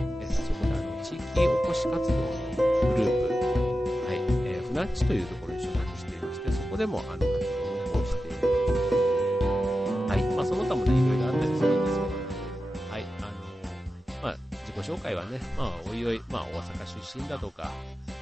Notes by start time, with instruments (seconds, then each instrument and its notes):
Already playing: steel-string acoustic guitar C3 E4
0.38 steel-string acoustic guitar E4
0.63 steel-string acoustic guitar C3 E4, kick
1.11 steel-string acoustic guitar E4
1.36 steel-string acoustic guitar C3 C5, kick
1.85 steel-string acoustic guitar E4
2.09 steel-string acoustic guitar C3, kick
2.57 steel-string acoustic guitar E4 C5
2.82 steel-string acoustic guitar B2 F#4, kick
3.07 steel-string acoustic guitar B4
3.30 steel-string acoustic guitar F#4
3.55 steel-string acoustic guitar B2 F#4, kick
4.03 steel-string acoustic guitar F#4
4.28 steel-string acoustic guitar B2, kick
5.01 steel-string acoustic guitar B2, kick
5.48 steel-string acoustic guitar F#4
5.75 steel-string acoustic guitar E2, kick
6.22 steel-string acoustic guitar G4
6.47 steel-string acoustic guitar E2, kick
7.21 steel-string acoustic guitar E2 B4, kick
7.94 steel-string acoustic guitar E2, kick
8.43 steel-string acoustic guitar G4 B4
8.68 steel-string acoustic guitar E2 G4, kick
8.92 steel-string acoustic guitar B4
9.16 steel-string acoustic guitar G4
9.41 steel-string acoustic guitar G2, kick
9.88 steel-string acoustic guitar A2
10.14 steel-string acoustic guitar B2 F#4, kick
10.62 steel-string acoustic guitar F#4
10.86 steel-string acoustic guitar C3, kick
11.33 steel-string acoustic guitar D#3
11.60 steel-string acoustic guitar E2 G3 D4 G4 B4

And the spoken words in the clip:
えそこであの地域おこし活動のグループ、はい、えー、船っちというところに所属していまして、そこでもあの活動の方をしています。はい、まあその他もね、いろいろあったりするんですけどね、はい、あの、自己紹介はね、まあおいおい、まあ大阪出身だとか、